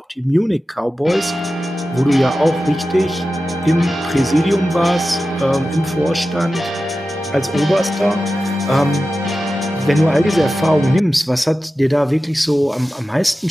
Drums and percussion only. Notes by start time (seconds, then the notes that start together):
1.10 cabasa
1.29 cabasa
1.44 cabasa
1.63 cabasa
1.78 cabasa
1.97 cabasa
2.12 cabasa
2.31 cabasa
2.46 cabasa
2.65 cabasa
2.80 cabasa
2.99 cabasa
3.14 cabasa
3.33 cabasa
3.49 cabasa
3.68 cabasa
3.83 cabasa
4.02 cabasa
4.17 cabasa
4.36 cabasa
4.51 cabasa
4.70 cabasa
4.85 cabasa
5.04 cabasa
5.20 cabasa
5.39 cabasa
5.54 cabasa
5.73 cabasa
5.87 cabasa
6.06 cabasa
6.21 cabasa
6.40 cabasa
6.55 cabasa
6.75 cabasa
6.89 cabasa
7.09 cabasa
7.24 cabasa
7.43 cabasa
7.58 cabasa
7.77 cabasa
7.92 cabasa
8.11 cabasa
8.26 cabasa
8.45 cabasa
8.60 cabasa
8.79 cabasa
8.94 cabasa
9.13 cabasa
9.28 cabasa
9.47 cabasa
9.62 cabasa
9.81 cabasa
9.96 cabasa
10.15 cabasa
10.30 cabasa
10.49 cabasa
10.64 cabasa
10.83 cabasa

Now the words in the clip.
auch die Munich Cowboys, wo du ja auch richtig im Präsidium warst, ähm, im Vorstand als Oberster. Ähm, wenn du all diese Erfahrungen nimmst, was hat dir da wirklich so am, am meisten